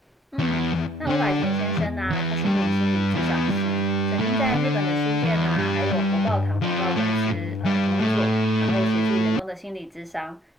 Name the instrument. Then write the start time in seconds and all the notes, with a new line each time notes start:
distorted electric guitar
0.39 E2 E3
0.75 E2
1.09 D3 D4
1.43 G2 G3
1.78 E2
2.13 E2 E3
2.47 G2 G3
3.17 E2 E3
3.50 G2 G3
4.20 A2 A3
4.55 D3 D4
5.23 E2 E3
5.58 G2 G3
5.92 G2 G3
6.27 G2
6.62 F2 F3
6.96 A2 A3
7.31 G2
7.65 G2 G3
7.99 A2 A3
8.69 A2 A3